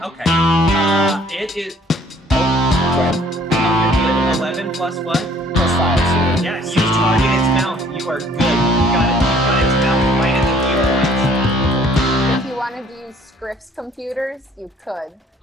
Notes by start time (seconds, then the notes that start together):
0.26 E2 E3, snare, closed hi-hat
0.68 G2 G3, kick, closed hi-hat
0.88 closed hi-hat
1.08 closed hi-hat
1.29 closed hi-hat
1.49 closed hi-hat
1.70 closed hi-hat
1.90 snare, closed hi-hat
2.10 closed hi-hat
2.30 C2 C3, kick, closed hi-hat
2.71 F1 F2 C3 F3 F4 C5, kick, closed hi-hat
2.92 closed hi-hat
3.12 muted distorted electric guitar stroke, muted picked electric bass stroke, closed hi-hat
3.32 closed hi-hat
3.51 A1 A2, snare, closed hi-hat
3.91 C2 C3, kick, snare, closed hi-hat
4.33 closed hi-hat
4.54 closed hi-hat
4.74 closed hi-hat
5.14 snare, closed hi-hat
5.55 F1 F2, kick, closed hi-hat
5.96 F1 F2 D5, kick, closed hi-hat
6.36 muted distorted electric guitar stroke, muted picked electric bass stroke, closed hi-hat
6.77 A1 A2, snare, closed hi-hat
7.18 C2 C3, kick, closed hi-hat
7.39 closed hi-hat
7.59 closed hi-hat
7.79 closed hi-hat
8.00 closed hi-hat
8.20 closed hi-hat
8.40 A#1 A#2, snare
8.60 high tom
8.80 mid tom
9.00 floor tom
9.20 C2 C3 E3 G3 C4 G4 C5, kick, crash
9.24 C4
9.61 kick, crash
9.82 crash
10.01 kick, crash
10.22 crash
10.42 kick, crash
10.62 crash
10.83 kick, crash
11.03 snare
11.24 high tom
11.44 mid tom
11.64 mid tom
11.84 floor tom
11.96 C2 C3 E3 G3 C4 G4 C5, kick, snare, crash
12.00 C4